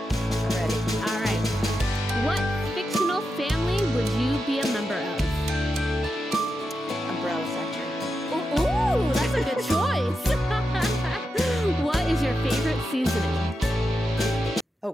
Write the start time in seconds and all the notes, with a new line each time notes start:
Already playing: A3 C#4 E4 C#5
0.10 A1 A2 E3 A3 C#4 E4, kick, snare
0.30 snare
0.49 snare
0.65 E3 A3 C#4 E4, snare
0.87 snare
0.95 A3 C#4 E4
1.06 snare
1.22 A1 E3 A3 C#4 E4, snare
1.44 snare
1.52 G1 A2 E3 A3 C#4 E4
1.63 snare
1.79 G1 G2 D3 G3 B3 D4 A4 G5 A5 B5 D6, kick, crash
1.83 G4
2.09 G5, ride
2.35 G3 B3 D4 A4 G5, ride
2.64 G2 D3 G3 B3 D4 G4 A4 E5
2.92 G3 B3 D4 A4 D5, snare, ride
3.20 B3 D4 A4 C#5
3.49 A1 A2 E3 A3 C#4 E4 A4 E5 C#6 E6, kick, ride
3.78 ride
4.05 E3 A3 C#4 A4, ride
4.33 A2 E3 A3 C#4 E4 A4
4.61 E3 A3 C#4 A4, snare, ride
4.90 A3 C#4 A4
5.18 D2 D3 A3 D4 E4 A5 D6, kick, ride
5.48 G5, ride
5.74 D3 A3 D4 E4 G5, ride
6.03 D3 A3 D4 E4 A5
6.07 A3
6.31 D3 A3 D4 E4 D6, snare, ride
6.59 A3 D4 E4 C#6
6.87 A2 E3 A3 B3 C#4 E4 C#5 B5
7.45 E3 B3 C#4 E4
7.72 A2 E3 A3 B3 C#4 E4
8.00 E3 B3 C#4 E4
8.28 B3 C#4 E4
8.56 B1 B2 F#3 B3 D4 F#4 B4 C#5 F#5 C#6, kick, closed hi-hat
8.98 B3 D4 F#4
9.13 B3 D4 F#4 E5, snare, closed hi-hat
9.17 C#5
9.41 F#3 B3 D4 F#4
9.55 muted overdriven electric guitar stroke
9.69 F#2 B2 F#3 B3 D4 F#4 D5, snare, closed hi-hat
9.83 B3 D4 F#4
9.97 F#3 B3 D4 F#4
10.12 muted overdriven electric guitar stroke
10.25 B1 B2 F#3 B3 D4 F#4 C#5 F#5, kick, closed hi-hat
10.67 B3 D4 F#4
10.80 B3 D4 F#4 C#5, snare, closed hi-hat
11.09 F#3 B3 D4 F#4
11.24 muted overdriven electric guitar stroke
11.37 E2 B2 F#3 B3 D4 F#4 C#5, snare, closed hi-hat
11.52 B3 D4 F#4
11.66 F#3 B3 D4 F#4
11.80 muted overdriven electric guitar stroke
11.92 A1 A2 E3 G3 A3 C#4 E4 G4 A4 C#5 E5 F#5, kick, closed hi-hat
12.34 G3 C#4 G4
12.49 A3 E4 G4 C#5 E5, snare, closed hi-hat
12.76 E3 G3 C#4 G4
12.91 muted overdriven electric guitar stroke
13.04 E2 A2 E3 G3 A3 C#4 E4 G4 G5, snare, closed hi-hat
13.08 C#5
13.18 G3 C#4 G4
13.32 E3 G3 C#4 G4 C#5
13.36 E4
13.46 muted overdriven electric guitar stroke
13.60 A1 A2 E3 G3 A3 C#4 E4 G4 C#5 A5, kick, closed hi-hat
14.03 G3 C#4 G4
14.17 A3 E4 G4 C#5 G5, snare
14.45 E3 G3 C#4 E4 G4 C#5
14.56 snare